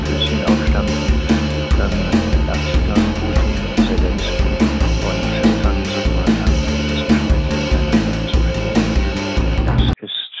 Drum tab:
CC |x-x-x-x-x-x-x-x-|x-x-x-x-x-x-x-x-|x-x-x-x-x-x-x-x-|x-x-x-x-x-x-x-x-|
SD |----o-------o---|----o-------o---|----o-------o---|----o-------o---|
T2 |----------------|----------------|----------------|----------------|
FT |----------------|----------------|----------------|----------------|
BD |------o---o-----|o-----o---o-----|o-----o---o---o-|------o---o---o-|

CC |x-x-x-x-x-x-x-x-|x-x-x-x-x-x-----|
SD |----o-------o---|----o-----------|
T2 |----------------|-------------o--|
FT |----------------|---------------o|
BD |------o---o-----|o-----o---o-o-o-|